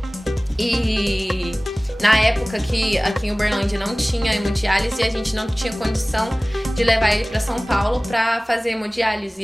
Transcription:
0.00 0.07 C4 medium
0.00 8.13 G4 medium
0.00 shekere soft
0.14 open hi-hat medium
0.14 open hi-hat loud
0.14 low conga medium
0.26 0.35 C2 loud
0.26 0.33 G4 medium
0.26 closed hi-hat medium
0.26 low bongo medium
0.26 shekere medium
0.37 kick loud
0.37 closed hi-hat soft
0.37 shekere medium
0.49 0.59 C2 medium
0.49 shekere soft
0.60 open hi-hat medium
0.60 open hi-hat loud
0.60 low conga loud
0.73 0.82 C2 medium
0.73 0.77 C4 medium
0.73 open hi-hat soft
0.73 low bongo soft
0.73 shekere medium
0.83 kick loud
0.83 open hi-hat soft
0.83 shekere medium
0.96 1.02 G4 medium
0.96 shekere soft
1.07 1.18 G1 medium
1.07 open hi-hat medium
1.07 low bongo medium
1.20 closed hi-hat medium
1.20 shekere medium
1.30 kick loud
1.30 cross-stick loud
1.30 closed hi-hat soft
1.30 shekere medium
1.42 1.47 C4 medium
1.42 shekere soft
1.53 1.64 G1 medium
1.53 open hi-hat medium
1.53 open hi-hat loud
1.53 low bongo soft
1.66 1.72 G4 medium
1.66 closed hi-hat medium
1.66 shekere medium
1.77 kick loud
1.77 closed hi-hat soft
1.77 shekere medium
1.89 low bongo medium
1.89 shekere soft
2.00 open hi-hat medium
2.00 open hi-hat loud
2.00 low conga medium
2.12 2.22 C2 loud
2.12 2.17 C4 medium
2.12 closed hi-hat medium
2.12 shekere medium
2.23 kick loud
2.23 closed hi-hat soft
2.23 shekere medium
2.36 2.45 C2 medium
2.36 2.42 G4 medium
2.36 open hi-hat medium
2.36 low bongo soft
2.36 shekere soft
2.46 open hi-hat medium
2.46 open hi-hat loud
2.46 low conga loud
2.59 2.68 C2 medium
2.59 open hi-hat soft
2.59 shekere medium
2.69 kick loud
2.69 closed hi-hat soft
2.69 low bongo medium
2.69 shekere medium
2.82 2.86 C4 medium
2.82 shekere soft
2.93 3.04 G1 medium
2.93 open hi-hat medium
2.93 open hi-hat loud
3.06 3.12 G4 medium
3.06 closed hi-hat medium
3.06 low conga loud
3.06 shekere medium
3.16 kick loud
3.16 cross-stick loud
3.16 closed hi-hat soft
3.16 low bongo soft
3.16 shekere medium
3.29 shekere soft
3.39 3.50 G1 medium
3.39 open hi-hat medium
3.39 open hi-hat loud
3.52 3.56 C4 medium
3.52 closed hi-hat medium
3.52 low bongo medium
3.52 shekere medium
3.63 kick loud
3.63 closed hi-hat soft
3.63 shekere medium
3.75 3.81 G4 medium
3.75 shekere soft
3.86 open hi-hat medium
3.86 open hi-hat loud
3.86 low conga medium
3.99 4.08 C2 loud
3.99 closed hi-hat medium
3.99 low bongo soft
3.99 shekere medium
4.09 kick loud
4.09 closed hi-hat soft
4.09 shekere medium
4.22 4.31 C2 medium
4.22 4.26 C4 medium
4.22 shekere soft
4.32 open hi-hat medium
4.32 open hi-hat loud
4.32 low bongo medium
4.32 low conga medium
4.45 4.54 C2 medium
4.45 4.51 G4 medium
4.45 open hi-hat soft
4.45 shekere medium
4.56 kick loud
4.56 open hi-hat soft
4.56 shekere medium
4.68 shekere soft
4.79 4.90 G1 medium
4.79 open hi-hat medium
4.79 open hi-hat loud
4.79 low bongo soft
4.91 4.96 C4 medium
4.91 closed hi-hat medium
4.91 shekere medium
5.02 kick loud
5.02 cross-stick loud
5.02 closed hi-hat soft
5.02 shekere medium
5.15 5.21 G4 medium
5.15 low bongo medium
5.15 shekere soft
5.25 5.36 G1 medium
5.25 open hi-hat medium
5.25 open hi-hat loud
5.38 closed hi-hat medium
5.38 shekere medium
5.49 kick loud
5.49 closed hi-hat soft
5.49 shekere medium
5.61 5.65 C4 medium
5.61 low bongo soft
5.61 shekere soft
5.72 open hi-hat medium
5.72 open hi-hat loud
5.72 low conga medium
5.85 5.94 C2 loud
5.85 5.91 G4 medium
5.85 closed hi-hat medium
5.85 shekere medium
5.95 kick loud
5.95 closed hi-hat soft
5.95 low bongo medium
5.95 shekere medium
6.08 6.17 C2 medium
6.08 open hi-hat soft
6.08 shekere soft
6.18 open hi-hat medium
6.18 open hi-hat loud
6.18 low conga medium
6.31 6.40 C2 medium
6.31 6.35 C4 medium
6.31 kick medium
6.31 open hi-hat soft
6.31 shekere medium
6.42 kick loud
6.42 closed hi-hat soft
6.42 low bongo soft
6.42 shekere medium
6.54 6.60 G4 medium
6.54 shekere soft
6.65 6.85 G1 medium
6.65 6.72 C4 medium
6.65 open hi-hat medium
6.65 open hi-hat loud
6.77 closed hi-hat soft
6.77 low bongo medium
6.77 low conga medium
6.77 shekere medium
6.88 kick loud
6.88 cross-stick loud
6.88 closed hi-hat soft
6.88 shekere medium
7.01 7.10 D#2 loud
7.01 7.03 G4 medium
7.01 shekere soft
7.11 7.22 G1 medium
7.11 open hi-hat medium
7.11 open hi-hat loud
7.24 closed hi-hat medium
7.24 low bongo soft
7.24 shekere medium
7.35 kick loud
7.35 closed hi-hat soft
7.35 low bongo soft
7.35 shekere medium
7.48 7.51 C4 medium
7.48 shekere soft
7.58 open hi-hat medium
7.58 open hi-hat loud
7.58 low conga medium
7.71 7.80 C2 loud
7.71 7.75 C4 medium
7.71 closed hi-hat medium
7.71 low bongo medium
7.71 shekere medium
7.81 kick loud
7.81 closed hi-hat soft
7.81 shekere medium
7.94 8.03 C2 medium
7.94 shekere soft
8.04 open hi-hat medium
8.04 open hi-hat loud
8.04 low conga medium

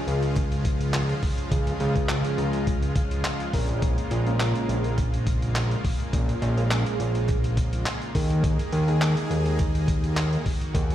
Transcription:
0.00 8.11 C#3 medium
0.00 3.50 F3 medium
0.00 10.95 G#3 medium
0.00 0.43 C#4 medium
0.00 0.43 F4 medium
0.00 8.11 F4 medium
0.00 0.43 G#4 loud
0.08 1.15 C#2 medium
0.08 closed hi-hat medium
0.23 closed hi-hat medium
0.36 kick loud
0.36 clap medium
0.36 closed hi-hat medium
0.52 closed hi-hat medium
0.65 kick loud
0.65 closed hi-hat medium
0.81 closed hi-hat medium
0.94 clap loud
0.94 closed hi-hat loud
1.09 closed hi-hat soft
1.23 kick loud
1.23 open hi-hat medium
1.38 closed hi-hat medium
1.51 1.73 C#2 loud
1.51 1.76 C#4 medium
1.51 1.76 F4 medium
1.51 1.76 G#4 loud
1.51 kick loud
1.51 closed hi-hat loud
1.67 closed hi-hat medium
1.80 2.23 C#2 loud
1.80 closed hi-hat medium
1.96 2.03 C#4 medium
1.96 2.03 F4 medium
1.96 2.04 G#4 loud
1.96 kick medium
1.96 closed hi-hat medium
2.09 2.74 C#4 medium
2.09 2.74 F4 medium
2.09 2.74 G#4 loud
2.09 clap loud
2.09 clap medium
2.09 closed hi-hat loud
2.25 closed hi-hat medium
2.38 3.24 C#2 medium
2.38 2.65 A#5 medium
2.38 closed hi-hat medium
2.53 closed hi-hat medium
2.67 2.94 G#5 medium
2.67 kick loud
2.67 closed hi-hat medium
2.82 closed hi-hat medium
2.96 3.23 F5 medium
2.96 kick loud
2.96 closed hi-hat medium
3.11 closed hi-hat medium
3.24 3.78 F5 medium
3.24 clap medium
3.24 clap loud
3.24 closed hi-hat loud
3.40 closed hi-hat soft
3.53 3.96 A#1 loud
3.53 4.11 G#3 medium
3.53 4.11 A#3 medium
3.53 8.11 A#3 medium
3.53 4.11 C#4 medium
3.53 4.11 F4 medium
3.53 4.11 A#4 loud
3.53 kick medium
3.53 open hi-hat medium
3.69 closed hi-hat medium
3.82 kick loud
3.82 closed hi-hat medium
3.98 closed hi-hat medium
4.11 4.54 A#1 loud
4.11 closed hi-hat medium
4.27 4.34 G#3 medium
4.27 4.34 A#3 medium
4.27 4.34 C#4 medium
4.27 4.34 F4 medium
4.27 4.34 A#4 loud
4.27 closed hi-hat medium
4.40 5.05 G#3 medium
4.40 5.05 A#3 medium
4.40 5.05 C#4 medium
4.40 5.05 F4 medium
4.40 5.05 A#4 loud
4.40 clap loud
4.40 clap medium
4.40 closed hi-hat loud
4.55 closed hi-hat medium
4.69 5.76 A#1 medium
4.69 closed hi-hat medium
4.84 closed hi-hat medium
4.98 kick loud
4.98 clap medium
4.98 closed hi-hat medium
5.14 closed hi-hat medium
5.27 kick medium
5.27 closed hi-hat medium
5.42 closed hi-hat medium
5.55 clap loud
5.55 clap medium
5.55 closed hi-hat loud
5.71 closed hi-hat soft
5.85 kick loud
5.85 open hi-hat medium
6.00 closed hi-hat medium
6.13 6.35 A#1 loud
6.13 6.37 G#3 medium
6.13 6.37 A#3 medium
6.13 6.37 C#4 medium
6.13 6.38 F4 medium
6.13 6.38 A#4 medium
6.13 kick loud
6.13 closed hi-hat loud
6.29 closed hi-hat medium
6.42 6.85 A#1 loud
6.42 closed hi-hat medium
6.57 6.65 G#3 medium
6.57 6.65 A#3 medium
6.57 6.65 C#4 medium
6.57 6.65 F4 medium
6.57 6.65 A#4 loud
6.57 closed hi-hat medium
6.71 7.35 G#3 medium
6.71 7.35 A#3 medium
6.71 7.35 C#4 medium
6.71 7.35 F4 medium
6.71 7.36 G#4 loud
6.71 clap medium
6.71 clap loud
6.71 closed hi-hat loud
6.86 closed hi-hat medium
7.00 7.85 A#1 medium
7.00 closed hi-hat medium
7.15 closed hi-hat medium
7.29 kick loud
7.29 clap medium
7.29 closed hi-hat medium
7.44 closed hi-hat medium
7.57 kick loud
7.57 closed hi-hat medium
7.73 closed hi-hat medium
7.86 clap loud
7.86 clap medium
7.86 closed hi-hat loud
8.02 closed hi-hat soft
8.15 8.58 D#2 loud
8.15 10.95 D#3 medium
8.15 8.73 A#3 medium
8.15 10.95 A#3 medium
8.15 8.73 D#4 medium
8.15 10.44 G#4 medium
8.15 8.73 G#4 loud
8.15 kick loud
8.15 open hi-hat medium
8.30 closed hi-hat medium
8.44 kick loud
8.44 closed hi-hat medium
8.59 closed hi-hat medium
8.72 9.16 D#2 loud
8.72 closed hi-hat medium
8.88 8.95 A#3 medium
8.88 8.96 D#4 medium
8.88 8.96 G#4 loud
8.88 closed hi-hat medium
9.01 9.66 A#3 medium
9.01 9.66 D#4 medium
9.01 9.66 G#4 loud
9.01 clap medium
9.01 clap loud
9.01 closed hi-hat loud
9.17 closed hi-hat medium
9.30 10.37 D#2 loud
9.30 closed hi-hat medium
9.46 closed hi-hat medium
9.59 kick loud
9.59 clap medium
9.59 closed hi-hat medium
9.75 closed hi-hat medium
9.88 kick loud
9.88 closed hi-hat medium
10.04 closed hi-hat medium
10.17 clap medium
10.17 clap loud
10.17 closed hi-hat loud
10.33 closed hi-hat soft
10.46 10.95 F#4 medium
10.46 kick loud
10.46 open hi-hat medium
10.61 closed hi-hat medium
10.74 10.95 D#2 loud
10.74 10.95 A#3 medium
10.74 10.95 D#4 medium
10.74 10.95 G#4 loud
10.74 kick loud
10.74 closed hi-hat loud
10.90 closed hi-hat medium

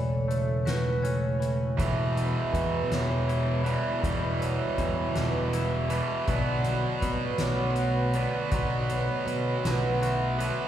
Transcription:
0.00 1.75 E1 medium
0.00 1.75 C#3 medium
0.00 1.39 E3 medium
0.00 1.75 A3 medium
0.00 1.76 E4 medium
0.00 0.29 F#4 medium
0.00 1.75 A4 medium
0.00 0.66 C#5 medium
0.28 1.78 A3 medium
0.28 closed hi-hat soft
0.65 1.78 F#4 medium
0.65 1.03 B4 medium
0.65 snare medium
0.65 closed hi-hat medium
1.03 1.78 C#4 medium
1.03 1.78 C#5 medium
1.03 closed hi-hat soft
1.40 1.78 E3 soft
1.40 closed hi-hat medium
1.77 2.35 E1 medium
1.77 3.63 E2 medium
1.77 3.65 E2 medium
1.77 3.63 B2 medium
1.77 10.67 D3 medium
1.77 3.62 E3 medium
1.77 6.23 G3 medium
1.77 6.23 E4 medium
1.77 10.67 B4 medium
1.77 2.53 E5 medium
1.77 kick medium
1.77 closed hi-hat medium
2.16 4.03 B2 medium
2.16 closed hi-hat soft
2.52 2.82 E2 medium
2.52 4.40 E3 medium
2.52 2.90 B4 medium
2.52 kick medium
2.52 closed hi-hat soft
2.89 3.75 E1 medium
2.89 3.65 D4 soft
2.89 3.65 C#5 medium
2.89 snare medium
2.89 closed hi-hat medium
3.28 5.15 E4 medium
3.28 closed hi-hat soft
3.63 4.00 E2 medium
3.63 4.00 B2 medium
3.63 4.00 E3 medium
3.63 5.15 D4 soft
3.63 4.40 D5 medium
3.63 closed hi-hat soft
4.01 4.60 E1 medium
4.01 5.87 E2 medium
4.01 5.90 E2 medium
4.01 5.88 B2 medium
4.01 5.88 E3 medium
4.01 kick medium
4.01 closed hi-hat medium
4.40 6.28 B2 medium
4.40 5.15 C#5 medium
4.40 closed hi-hat medium
4.78 5.06 E2 medium
4.78 6.28 E3 medium
4.78 kick medium
4.78 closed hi-hat soft
5.15 6.00 E1 medium
5.15 5.89 D4 medium
5.15 5.53 B4 medium
5.15 snare medium
5.15 closed hi-hat medium
5.52 6.28 E4 medium
5.52 6.27 E5 medium
5.52 closed hi-hat medium
5.89 6.26 E2 medium
5.89 6.25 B2 medium
5.89 6.25 E3 medium
5.89 7.40 D4 soft
5.89 closed hi-hat medium
6.27 6.84 B1 medium
6.27 8.12 B2 medium
6.27 8.16 B2 medium
6.27 8.15 F#3 medium
6.27 10.67 A3 medium
6.27 8.14 B3 medium
6.27 10.67 F#4 medium
6.27 7.02 D5 medium
6.27 kick medium
6.27 closed hi-hat medium
6.64 7.03 F#3 medium
6.64 closed hi-hat medium
7.02 7.31 B2 medium
7.02 8.89 F#3 medium
7.02 7.40 B4 medium
7.02 kick medium
7.02 closed hi-hat medium
7.38 8.25 B1 medium
7.38 8.14 D4 medium
7.38 8.15 C#5 medium
7.38 snare medium
7.38 closed hi-hat medium
7.76 10.02 F#4 medium
7.76 closed hi-hat medium
8.13 8.53 F#3 medium
8.13 8.50 B3 medium
8.13 9.65 D4 soft
8.13 8.89 D5 medium
8.13 closed hi-hat medium
8.17 8.51 B2 soft
8.51 9.09 B1 medium
8.51 10.40 B2 medium
8.51 10.37 B2 medium
8.51 10.40 F#3 medium
8.51 10.37 B3 medium
8.51 kick medium
8.51 closed hi-hat medium
8.89 9.26 F#3 medium
8.89 9.65 C#5 medium
8.89 closed hi-hat medium
9.26 9.55 B2 medium
9.26 10.67 F#3 medium
9.26 closed hi-hat medium
9.63 10.50 B1 medium
9.63 10.40 D4 medium
9.63 10.02 B4 medium
9.63 snare medium
9.63 closed hi-hat medium
10.01 10.67 F#4 medium
10.01 10.67 E5 medium
10.01 closed hi-hat medium
10.38 10.67 B2 medium
10.38 10.67 F#3 medium
10.38 10.67 B3 medium
10.38 10.67 D4 soft
10.38 closed hi-hat soft

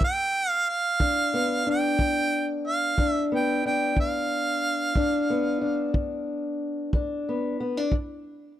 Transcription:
0.01 0.61 G2 medium
0.01 0.50 G5 loud
0.01 kick medium
0.50 0.69 F5 loud
0.69 1.67 F5 loud
1.00 1.59 G2 medium
1.00 1.66 D4 medium
1.00 kick medium
1.34 3.31 B3 medium
1.67 2.98 D4 medium
1.67 2.50 G5 loud
1.99 2.58 G2 medium
1.99 kick medium
2.67 3.10 F5 medium
2.98 3.57 G2 medium
2.98 3.65 D4 medium
2.98 kick medium
3.10 3.28 E5 medium
3.32 5.30 B3 medium
3.32 3.64 G5 medium
3.65 4.96 D4 medium
3.65 3.96 G5 medium
3.95 4.55 G2 medium
3.95 kick medium
4.00 5.92 F5 medium
4.95 5.55 G2 medium
4.95 5.61 D4 medium
4.95 kick medium
5.30 7.27 B3 medium
5.61 6.94 D4 medium
5.94 6.53 G2 medium
5.94 kick medium
6.93 7.52 G2 medium
6.93 7.60 D4 medium
6.93 kick medium
7.29 7.59 B3 medium
7.60 7.77 B3 medium
7.77 7.93 D4 medium
7.92 8.51 G2 medium
7.92 kick medium

